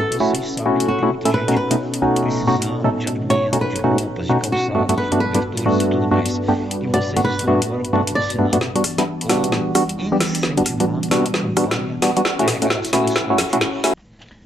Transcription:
Already playing: analog synth pad C#4 E4 F#4 A4, nylon-string guitar A4
0.12 closed hi-hat
0.20 synth stab A3 C#4 E4 F#4
0.35 closed hi-hat
0.57 closed hi-hat
0.66 synth stab A3 C#4 E4 F#4
0.80 closed hi-hat
0.88 nylon-string guitar F#4
1.03 synth stab A3 C#4 E4 F#4
1.25 synth stab A3 C#4 E4 A4, closed hi-hat
1.34 analog synth pad B2 D#4, nylon-string guitar B4
1.48 synth stab B2 A3 C#4 D#4 F#4, closed hi-hat
1.57 nylon-string guitar B4
1.71 synth stab B2 A3 C#4 D#4 F#4, closed hi-hat
1.94 closed hi-hat
2.02 synth stab B2 A3 C#4 D#4 F#4
2.16 closed hi-hat
2.47 synth stab B2 A3 C#4 D#4 F#4
2.62 closed hi-hat
2.84 synth stab B2 A3 C#4 D#4 A4
3.07 closed hi-hat
3.30 synth stab B2 A3 C#4 D#4 F#4, nylon-string guitar C#5, closed hi-hat
3.53 synth stab B2 A3 C#4 D#4 F#4, closed hi-hat
3.61 nylon-string guitar B4
3.76 closed hi-hat
3.84 synth stab B2 A3 C#4 D#4 F#4
3.98 closed hi-hat
4.29 synth stab B2 A3 C#4 D#4 F#4
4.44 closed hi-hat
4.52 nylon-string guitar F#4
4.75 synth stab G2 A3 B3 D4 F#4, analog synth pad G2 B3 D4 F#4 A4
4.89 synth stab G2 A3 B3 D4 F#4, closed hi-hat
4.98 nylon-string guitar B4
5.12 synth stab G2 A3 B3 D4 F#4, closed hi-hat
5.20 nylon-string guitar B4
5.35 synth stab G2 A3 B3 D4 E4, closed hi-hat
5.57 closed hi-hat
5.66 synth stab G2 A3 B3 D4 F#4
5.80 closed hi-hat
6.11 synth stab G2 A3 B3 D4 F#4
6.26 closed hi-hat
6.48 synth stab G2 A3 B3 D4 G4
6.57 analog synth pad B4
6.71 closed hi-hat
6.94 synth stab G2 A3 B3 D4 F#4, nylon-string guitar D5, closed hi-hat
7.16 synth stab G2 A3 B3 D4 F#4, closed hi-hat
7.25 nylon-string guitar B4
7.39 closed hi-hat
7.48 synth stab G2 A3 B3 D4 F#4
7.62 closed hi-hat
7.85 closed hi-hat
7.93 synth stab G2 A3 B3 D4 F#4
8.07 closed hi-hat
8.15 nylon-string guitar D5
8.30 closed hi-hat
8.39 synth stab G2 A3 B3 D4 F#4
8.53 synth stab G2 A3 B3 D4 F#4, closed hi-hat
8.61 analog synth pad E3 G3 B3 D4 F#4, snare
8.75 synth stab G3 B3 D4 F#4, closed hi-hat
8.84 cross-stick, open hi-hat
8.98 synth stab G3 B3 D4 E4, snare, closed hi-hat
9.21 closed hi-hat
9.29 synth stab G3 B3 D4 F#4, snare, open hi-hat
9.44 closed hi-hat
9.52 snare
9.75 synth stab G3 B3 D4 F#4, cross-stick, open hi-hat
9.89 closed hi-hat
10.12 synth stab G3 B3 D4 G4
10.20 snare, open hi-hat
10.35 closed hi-hat
10.43 snare
10.57 synth stab G3 B3 D4 F#4, closed hi-hat
10.66 cross-stick, open hi-hat
10.80 synth stab G3 B3 D4 F#4, closed hi-hat
11.03 closed hi-hat
11.11 synth stab G3 B3 D4 F#4, snare, open hi-hat
11.26 closed hi-hat
11.34 snare
11.57 synth stab G3 B3 D4 F#4, cross-stick, open hi-hat
11.71 snare, closed hi-hat
12.02 synth stab G3 B3 D4 F#4, snare, open hi-hat
12.17 synth stab G3 B3 D4 F#4, closed hi-hat
12.25 analog synth pad C#4 E4 A4, snare
12.39 synth stab A3 C#4 E4 F#4, closed hi-hat
12.48 snare, open hi-hat
12.62 synth stab A3 C#4 E4 F#4, closed hi-hat
12.70 snare
12.85 closed hi-hat
12.93 synth stab A3 C#4 E4 F#4, snare, open hi-hat
13.07 closed hi-hat
13.16 snare
13.30 synth stab A3 C#4 E4 F#4
13.38 snare, open hi-hat
13.53 synth stab A3 C#4 E4 F#4, closed hi-hat
13.61 snare
13.84 synth stab A3 C#4 E4 F#4, snare, open hi-hat

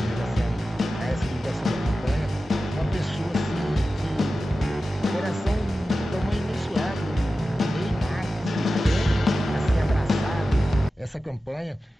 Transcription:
Already playing: picked electric bass E1
0.15 picked electric bass B1, closed hi-hat
0.36 picked electric bass A1, kick, closed hi-hat
0.58 picked electric bass A1, closed hi-hat
0.79 picked electric bass A1, snare, closed hi-hat
1.01 picked electric bass A1, closed hi-hat
1.11 kick
1.22 picked electric bass E1, kick, closed hi-hat
1.43 picked electric bass A1, closed hi-hat
1.65 picked electric bass A1, snare, closed hi-hat
1.86 kick, closed hi-hat
2.07 picked electric bass G1, kick, closed hi-hat
2.28 closed hi-hat
2.50 picked electric bass G1, snare, closed hi-hat
2.70 picked electric bass G1, closed hi-hat
2.81 kick
2.92 picked electric bass G1, kick, closed hi-hat
3.14 closed hi-hat
3.34 picked electric bass G1, snare, closed hi-hat
3.55 picked electric bass D2, closed hi-hat
3.76 picked electric bass G1, kick, closed hi-hat
3.98 picked electric bass G1, closed hi-hat
4.19 picked electric bass G1, snare, closed hi-hat
4.40 picked electric bass G1, closed hi-hat
4.51 kick
4.61 picked electric bass D2, kick, closed hi-hat
4.82 picked electric bass G1, closed hi-hat
5.03 picked electric bass G2, snare, closed hi-hat
5.25 closed hi-hat
5.46 picked electric bass E1, kick, closed hi-hat
5.69 closed hi-hat
5.89 picked electric bass E1, snare, closed hi-hat
6.10 picked electric bass E1, closed hi-hat
6.22 kick
6.32 picked electric bass E1, kick, closed hi-hat
6.54 closed hi-hat
6.74 picked electric bass E1, snare, closed hi-hat
6.95 picked electric bass G1, closed hi-hat
7.17 picked electric bass A1, kick, closed hi-hat
7.38 picked electric bass A1, closed hi-hat
7.58 picked electric bass A1, snare, closed hi-hat
7.80 picked electric bass A1, closed hi-hat
7.91 kick
8.01 picked electric bass E1, kick, closed hi-hat
8.22 picked electric bass A1, closed hi-hat
8.43 picked electric bass A1, snare
8.56 snare
8.65 snare
8.75 snare
8.85 picked electric bass G1, kick, crash
9.06 picked electric bass G1, kick
9.26 picked electric bass G1, snare, open hi-hat
9.47 picked electric bass D2
9.68 picked electric bass G1, kick, open hi-hat
9.89 picked electric bass G1, kick
10.09 picked electric bass G1, snare, open hi-hat
10.31 picked electric bass G1
10.51 picked electric bass G1, kick, open hi-hat
10.73 picked electric bass G1, kick

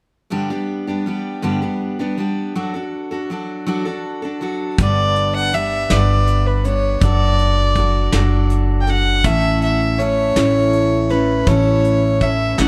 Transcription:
0.30 steel-string acoustic guitar G2 D3 G3 B3 D4 G4
0.50 steel-string acoustic guitar G3 B3 D4 G4
0.87 steel-string acoustic guitar G3 B3 D4 G4
1.06 steel-string acoustic guitar G3 B3 D4 G4
1.42 steel-string acoustic guitar G2 D3 G3 B3 D4 G4
1.62 steel-string acoustic guitar G3 B3 D4 G4
1.99 steel-string acoustic guitar G3 B3 D4 G4
2.17 steel-string acoustic guitar G3 B3 D4 G4
2.55 steel-string acoustic guitar F#3 D4 F#4 A4
2.74 steel-string acoustic guitar D4 F#4 A4
3.11 steel-string acoustic guitar D4 F#4 A4
3.30 steel-string acoustic guitar F#3 D4 F#4 A4
3.66 steel-string acoustic guitar F#3 D4 F#4 A4
3.85 steel-string acoustic guitar D4 F#4 A4
4.22 steel-string acoustic guitar D4 F#4 A4
4.41 steel-string acoustic guitar F#3 D4 F#4 A4
4.78 upright bass G1, steel-string acoustic guitar G2 D3 G3 B3 D4 B4, fiddle D5, kick, closed hi-hat
5.16 closed hi-hat
5.36 fiddle F#5
5.52 steel-string acoustic guitar G3 B3 D4 B4, fiddle E5, closed hi-hat
5.90 upright bass G1, steel-string acoustic guitar G2 D3 G3 B3 D4 B4, fiddle D5, snare, closed hi-hat
6.27 closed hi-hat
6.46 fiddle B4
6.57 fiddle B4
6.64 steel-string acoustic guitar G3 B3 D4 B4, fiddle C#5, closed hi-hat
7.01 upright bass F#1, steel-string acoustic guitar F#3 D4 F#4 A4, fiddle D5, kick, closed hi-hat
7.39 closed hi-hat
7.75 steel-string acoustic guitar F#3 D4 F#4 A4, kick, closed hi-hat
8.12 upright bass F#1, steel-string acoustic guitar F#3 D4 F#4 A4, snare, closed hi-hat
8.50 closed hi-hat
8.81 fiddle G5
8.87 steel-string acoustic guitar D4 F#4 A4, fiddle F#5, closed hi-hat
9.24 upright bass A1, steel-string acoustic guitar A2 E3 A3 C#4 E4 A4, fiddle E5, kick, closed hi-hat
9.62 fiddle E5, closed hi-hat
9.98 steel-string acoustic guitar A3 C#4 E4 A4, fiddle C#5, closed hi-hat
10.36 upright bass A1, steel-string acoustic guitar A2 E3 A3 C#4 E4 A4, snare, closed hi-hat
10.73 closed hi-hat
11.09 steel-string acoustic guitar A3 C#4 E4 A4, fiddle B4, closed hi-hat
11.47 upright bass A1, steel-string acoustic guitar A2 E3 A3 C#4 E4 A4, fiddle C#5, kick, closed hi-hat
11.84 closed hi-hat
12.20 steel-string acoustic guitar A3 C#4 E4 A4, fiddle E5, kick, closed hi-hat
12.58 upright bass A1, steel-string acoustic guitar A2 E3 A3 C#4 E4 A4, fiddle F#5, snare, closed hi-hat

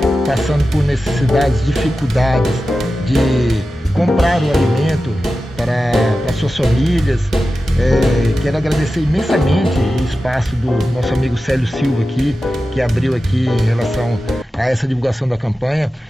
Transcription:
0.01 upright bass D2, upright piano G3 C4 F4 A4, kick, ride
0.25 ride
0.37 upright bass C2, kick, snare, hi-hat pedal, ride
0.60 kick, ride
0.72 upright bass G1, kick, ride
1.06 upright bass B1, kick, snare, hi-hat pedal, ride
1.28 upright piano A3 D4 G4 A4, ride
1.41 upright bass C2, kick, ride
1.75 upright bass A1, kick, snare, hi-hat pedal, ride
1.98 ride
2.10 upright bass B1, kick, ride
2.33 upright piano A3 D4 G4 B4
2.45 upright bass C2, kick, snare, hi-hat pedal, ride
2.68 upright piano A#3 D#4 G#4 C5, ride
2.80 upright bass A#1, kick, ride
3.15 upright bass C#2, upright piano A#3 D#4 G#4 C5, kick, snare, hi-hat pedal, ride
3.50 upright bass D#2, kick, ride
3.85 upright bass G2, hi-hat pedal
3.97 high tom
4.07 upright piano G3 C4 F4 A#4, high tom
4.19 upright bass G#2, kick, crash
4.43 snare
4.53 upright bass G2, upright piano G3 C4 F4 A#4, kick, snare, hi-hat pedal, ride
4.77 ride
4.89 upright bass F2, kick, ride
5.23 upright bass C2, kick, snare, hi-hat pedal, ride
5.58 upright bass A1, kick, ride
5.93 upright bass G1, upright piano A3 D4 G4 C5, kick, snare, hi-hat pedal, ride
6.28 upright bass G#1, kick, ride
6.51 muted upright bass stroke
6.63 upright bass C2, kick, snare, hi-hat pedal, ride
6.86 ride
6.98 upright bass G1, kick, ride
7.32 upright bass F1, kick, snare, hi-hat pedal, ride
7.55 ride
7.67 upright bass E1, kick, ride
7.91 upright piano G#3 C#4 F#4 A#4
8.02 upright bass G#1, kick, snare, hi-hat pedal, ride
8.25 ride
8.37 upright bass A1, kick, ride
8.71 upright bass C2, kick, snare, hi-hat pedal, ride
8.94 ride
9.07 upright bass D2
9.17 snare
9.29 upright piano C4 D4 F#4 A4, snare
9.40 upright bass F#2, floor tom, hi-hat pedal
9.52 floor tom
9.64 snare
9.75 upright bass G2, upright piano G3 C4 F4 A4, kick, crash
9.98 kick, ride
10.11 upright bass C2, kick, hi-hat pedal
10.33 ride
10.45 upright bass D2, kick, ride
10.67 upright piano G3 C4 F4 C5
10.80 upright bass D#2, kick, hi-hat pedal, ride
11.02 upright piano G3 C4 F4 B4, kick, ride
11.15 upright bass D2, kick, ride
11.38 muted upright bass stroke
11.49 upright bass A1, kick, hi-hat pedal, ride
11.73 upright piano B3 D4 F4 G#4, muted upright bass stroke
11.84 upright bass G1, kick, ride
12.19 upright bass D2, kick, hi-hat pedal, ride
12.32 upright bass B1
12.42 upright bass G1, upright piano A3 D4 G4 B4, ride
12.54 upright bass C2, kick, ride
12.89 upright bass E2, kick, hi-hat pedal, ride
13.12 ride
13.24 upright bass G2, kick, ride
13.47 upright piano A3 D4 G4 B4
13.59 upright bass A2, kick, hi-hat pedal, ride
13.81 upright piano A#3 D#4 G#4 D#5, muted upright bass stroke, snare, ride
13.94 upright bass A#2, kick, ride
14.28 upright bass G#2, upright piano A#3 D#4 G#4 C5, kick, hi-hat pedal, ride

